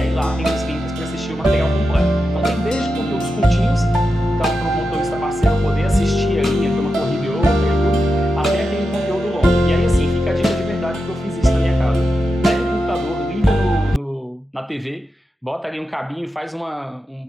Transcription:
Already playing: fingered electric bass C2, analog synth pad C3 F3 A3 E5, steel-string acoustic guitar F3 C4 D4 A4, felt piano A4 E5
0.22 steel-string acoustic guitar E4
0.44 steel-string acoustic guitar A4, felt piano E5, cross-stick, ride
0.95 steel-string acoustic guitar E4, ride
1.44 fingered electric bass D2, steel-string acoustic guitar D3, analog synth pad D4, felt piano F4 D5, harp G4, kick, ride
1.95 steel-string acoustic guitar F3, kick, ride
2.43 steel-string acoustic guitar A#3, felt piano F5, cross-stick, ride
2.71 steel-string acoustic guitar C4
2.95 steel-string acoustic guitar D4, ride
3.20 steel-string acoustic guitar F4
3.43 fingered electric bass A1, steel-string acoustic guitar F3, analog synth pad F4, felt piano C5 F5, kick, ride
3.93 steel-string acoustic guitar C4, felt piano A5, ride
4.43 steel-string acoustic guitar F4, felt piano G5, cross-stick, ride
4.93 steel-string acoustic guitar C4, ride
5.43 fingered electric bass G1, steel-string acoustic guitar G2, analog synth pad D3 G3 A#3 F4, felt piano F5, kick, ride
5.47 felt piano A#4
5.93 steel-string acoustic guitar G3, kick, ride
6.43 steel-string acoustic guitar A#3, cross-stick, ride
6.94 steel-string acoustic guitar F4, felt piano E5, ride
7.43 fingered electric bass D2, steel-string acoustic guitar G3, harp D4, felt piano A#4 F5, kick, ride
7.93 steel-string acoustic guitar A#3, ride
8.42 steel-string acoustic guitar F4, felt piano D5, cross-stick, ride
8.93 steel-string acoustic guitar A#3, ride
9.43 fingered electric bass F1, analog synth pad C3 F3 A3, steel-string acoustic guitar F3 C4 F4 A4, harp F4, felt piano C5, kick, ride
9.47 felt piano A4
9.93 steel-string acoustic guitar C4, kick, ride
10.43 steel-string acoustic guitar F4, felt piano E5, snare, ride
10.94 steel-string acoustic guitar A4, ride
11.43 fingered electric bass C2, steel-string acoustic guitar C4, felt piano A4 E5, kick, ride
11.94 steel-string acoustic guitar F4, ride
12.44 harp F4, steel-string acoustic guitar A4, felt piano F5, snare, ride
12.93 steel-string acoustic guitar F4, ride
13.41 fingered electric bass G1, steel-string acoustic guitar G2, analog synth pad D3 G3 A#3 F4, kick, ride
13.47 felt piano A#4 G5
13.92 steel-string acoustic guitar G3

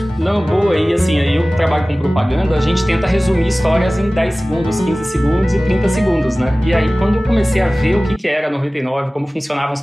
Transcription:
Already playing: fingered electric bass B1
0.09 nylon-string guitar A2
0.20 fingered electric bass E2, nylon-string guitar G#2
0.36 nylon-string guitar D#3
0.47 nylon-string guitar G#2, clarinet G#4
0.62 nylon-string guitar E3
0.74 nylon-string guitar G#2
0.98 fingered electric bass E2, nylon-string guitar F#3, clarinet C#5
1.14 nylon-string guitar G#2
1.25 nylon-string guitar G#2, clarinet B4
1.40 nylon-string guitar D#3
1.52 nylon-string guitar G#2
1.67 nylon-string guitar E3
1.78 nylon-string guitar G#2
2.04 nylon-string guitar F#3
2.17 fingered electric bass G#2, nylon-string guitar G#2
2.28 fingered electric bass B1, nylon-string guitar A2
2.45 nylon-string guitar D#3
2.56 nylon-string guitar A2, clarinet A4
2.71 nylon-string guitar F#3
2.82 nylon-string guitar A2
3.06 fingered electric bass B1, nylon-string guitar A3, clarinet C#5
3.23 nylon-string guitar A2
3.34 nylon-string guitar A2, clarinet B4
3.48 nylon-string guitar D#3
3.59 nylon-string guitar A2
3.74 nylon-string guitar F#3
3.86 nylon-string guitar A2, clarinet A4
4.11 nylon-string guitar A3
4.26 nylon-string guitar A2
4.38 nylon-string guitar A2
4.52 nylon-string guitar D#3
4.64 nylon-string guitar A2, clarinet G#4
4.79 nylon-string guitar F#3
4.91 nylon-string guitar A2, clarinet A4
5.15 fingered electric bass B1, nylon-string guitar A3
5.31 nylon-string guitar A2
5.43 nylon-string guitar A2, clarinet B4
5.58 nylon-string guitar D#3
5.69 nylon-string guitar A2
5.84 nylon-string guitar F#3
5.95 nylon-string guitar A2, clarinet D#5
6.21 nylon-string guitar A3
6.36 nylon-string guitar A2
6.47 fingered electric bass B1, nylon-string guitar A2
6.62 nylon-string guitar E3
6.72 nylon-string guitar A2, clarinet A4
6.87 nylon-string guitar F#3
6.99 nylon-string guitar A2
7.25 fingered electric bass B1, nylon-string guitar A3, clarinet C#5
7.40 nylon-string guitar A2
7.51 nylon-string guitar A2, clarinet B4
7.66 nylon-string guitar E3
7.78 nylon-string guitar A2
7.93 nylon-string guitar F#3
8.04 nylon-string guitar A2, clarinet A4

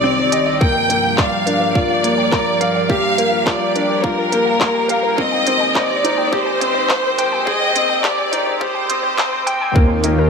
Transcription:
Already playing: analog synth pad C2 C3 D#3 G4, upright piano C4 D4 D#4 G4 D#5, violin section D5
0.04 upright piano C4, synth arpeggio sound C5
0.18 synth arpeggio sound C5
0.32 upright piano D#5, synth arpeggio sound G5, closed hi-hat
0.46 synth arpeggio sound D5
0.60 analog synth pad G2 F3 A#3, upright piano A#3, synth arpeggio sound A#4, violin section G5, kick
0.75 synth arpeggio sound A#4
0.89 upright piano A#3, synth arpeggio sound A#4, closed hi-hat
1.04 synth arpeggio sound F5
1.18 synth arpeggio sound A#4, upright piano D5, violin section F5, kick, clap
1.32 synth arpeggio sound G5
1.46 upright piano D4, synth arpeggio sound A#4, closed hi-hat
1.60 synth arpeggio sound A#4
1.75 upright piano F4, synth arpeggio sound A#4, violin section D5, kick
1.90 synth arpeggio sound F5
2.04 upright piano A#3, synth arpeggio sound A#4, closed hi-hat
2.18 synth arpeggio sound G5
2.32 synth arpeggio sound A#4, upright piano A#4, kick, clap
2.46 synth arpeggio sound A#4
2.61 synth arpeggio sound A#4, upright piano F5, closed hi-hat
2.75 synth arpeggio sound F5
2.89 upright piano G4, synth arpeggio sound A#4, violin section F5, kick
3.04 synth arpeggio sound G5
3.18 upright piano A#3, synth arpeggio sound A#4, closed hi-hat
3.47 upright piano F4, synth arpeggio sound A#4, violin section D5, kick, clap
3.61 synth arpeggio sound F5
3.75 upright piano D4, synth arpeggio sound A#4, closed hi-hat
3.90 synth arpeggio sound G5
4.03 upright piano F4, synth arpeggio sound A#4, violin section A#4, kick
4.18 synth arpeggio sound A#4
4.32 upright piano A#3, synth arpeggio sound A#4, closed hi-hat
4.46 synth arpeggio sound F5
4.60 upright piano A#3, synth arpeggio sound A#4, kick, clap
4.74 synth arpeggio sound G5
4.88 synth arpeggio sound A#4, upright piano F5, closed hi-hat
5.03 synth arpeggio sound A#4
5.18 analog synth pad G#2 D#3 C4, upright piano C4, violin section D#5, kick
5.32 synth arpeggio sound G5
5.47 upright piano C4, synth arpeggio sound C5, closed hi-hat
5.60 synth arpeggio sound G#5
5.75 synth arpeggio sound C5, violin section D5, upright piano D#5, kick, clap
5.90 synth arpeggio sound C5
6.03 upright piano D#4, synth arpeggio sound C5, closed hi-hat
6.18 synth arpeggio sound G5
6.32 upright piano G4, synth arpeggio sound C5, violin section C5, kick
6.46 synth arpeggio sound G#5
6.60 upright piano C4, synth arpeggio sound C5, closed hi-hat
6.74 synth arpeggio sound C5
6.89 synth arpeggio sound C5, upright piano C5, kick, clap
7.03 synth arpeggio sound G5
7.18 synth arpeggio sound C5, upright piano G5, closed hi-hat
7.32 synth arpeggio sound G#5
7.46 upright piano G#4, synth arpeggio sound C5, violin section D#5, kick
7.61 synth arpeggio sound C5
7.75 upright piano C4, synth arpeggio sound C5, closed hi-hat
7.89 synth arpeggio sound G5
8.03 upright piano G4, synth arpeggio sound C5, violin section D5, kick, clap
8.18 synth arpeggio sound G#5
8.32 upright piano D#4, synth arpeggio sound C5, closed hi-hat
8.46 synth arpeggio sound C5
8.60 upright piano G4, synth arpeggio sound C5, violin section C5, kick
8.75 synth arpeggio sound G5
8.89 upright piano C4, synth arpeggio sound D#6, closed hi-hat
9.03 synth arpeggio sound C5
9.18 upright piano C4, synth arpeggio sound D#6, kick, clap
9.33 synth arpeggio sound C5
9.46 synth arpeggio sound G5, upright piano G5, closed hi-hat
9.61 synth arpeggio sound G#5
9.75 double bass section D#2, analog synth pad D#3 A#3 F4 G4, upright piano A#3, synth arpeggio sound A#4, kick
10.04 upright piano A#3, synth arpeggio sound D#5, closed hi-hat
10.18 synth arpeggio sound A#4

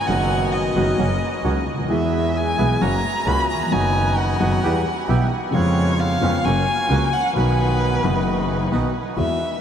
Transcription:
0.06 double bass F#1, grand piano F#2 D#3 F#3 B3 F#4, bandoneon B3 D#4 F#4, violin F#5
0.53 violin D#5
0.75 double bass F#1, grand piano F#2 D#3 F#3 B3 F#4, bandoneon B3 D#4 F#4
0.98 double bass F#1, grand piano F#2 C#3 F#3 A#3 F#4, bandoneon A#3 C#4 F#4
1.43 double bass C#2, grand piano C#2 C#3 F#3 A#3 F#4, bandoneon A#3 C#4 F#4
1.67 double bass D2
1.73 grand piano C#2
1.79 grand piano D2
1.85 grand piano D#2 E3
1.89 double bass E2, grand piano E2 G#3 B3 G#4, bandoneon B3 E4 G#4, violin E5
2.37 violin G#5
2.57 double bass B1, grand piano B1 B2 E3 G#3 B3 G#4, bandoneon B3 E4 G#4
2.80 double bass F#1, grand piano F#2 C#3 F#3 A#3 F#4, bandoneon A#3 C#4 F#4, violin A#5
3.25 double bass C#2, grand piano C#2 C#3 F#3 A#3 F#4, bandoneon A#3 C#4 F#4, violin B5
3.50 violin A#5
3.54 grand piano D#2
3.59 grand piano E2
3.66 grand piano F2 D#3
3.71 double bass F#1, grand piano F#2 F#3 B3 F#4, bandoneon B3 D#4 F#4, violin G#5
4.18 violin F#5
4.40 double bass F#1, grand piano F#2 D#3 F#3 B3 F#4, bandoneon B3 D#4 F#4
4.63 grand piano E2 E3 G3 B3 G4, double bass E2, bandoneon B3 E4 G4
5.08 double bass B1, grand piano B1 B2 E3 G3 B3 G4, bandoneon B3 E4 G4
5.51 grand piano F2 C#3 F3 G#3 B3, double bass F2, bandoneon B3 C#4 F4, violin C#5
5.55 grand piano F4
6.00 violin F5
6.21 double bass F2, grand piano F2 C#3 F3 G#3 B3 F4, bandoneon B3 C#4 F4
6.44 double bass F#1, grand piano F#2 C#3 F#3 A#3 F#4, bandoneon A#3 C#4 F#4, violin G#5
6.89 double bass C#2, grand piano C#2 C#3 F#3 A#3 F#4, bandoneon A#3 C#4 F#4
7.13 violin F#5
7.33 double bass B1, grand piano B1 B2 D#3 F#3 B3 F#4, bandoneon B3 D#4 F#4, violin B4
8.01 grand piano F#1 F#2 D#3 F#3 B3, double bass F#1, bandoneon B3 D#4 F#4
8.05 grand piano F#4
8.71 grand piano B1 B2 D#3 F#3 B3 F#4, double bass B1, bandoneon B3 D#4 F#4
9.16 grand piano E2 E3 G#3 B3 F#4, double bass E2, violin E5

